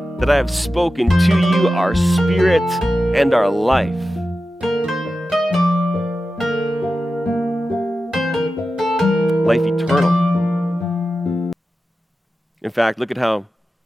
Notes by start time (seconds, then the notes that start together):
Already playing: D#3 G3 A#3 D#5
0.18 A#1 A#4
0.64 A#3
1.07 F2 F3 C5
1.11 D#3
1.31 D#3 F3 C5 D5
1.42 F3 D5
1.50 F3 C4 C5
1.93 F2 F3
2.17 D3 A#4
2.37 C3 C4 A4
2.80 A#1 D3 A#3 A#4
3.27 F4
3.71 F2 A#3
4.16 F4
4.61 D3 A#3 A#4
4.84 D#3
4.88 C5
5.05 A#4 C5 D5
5.30 G3 D#5
5.50 F3 D5
5.94 A#4 C5 D5
6.38 D3 A#3 A#4
6.82 G4 A#4 F5
7.26 A#3
7.70 G4 A#4 F5
8.13 E3 C4 C5
8.34 D3 A#4
8.57 A#4 C5 E5
8.78 C3 A4
8.99 E3 G3 A#4
9.45 A#4 C5 E5
9.87 F3 D5
9.97 D#3 C5
10.01 F3 D5
10.34 D4 F4 A#4
10.80 F3
11.25 C4 F4 A4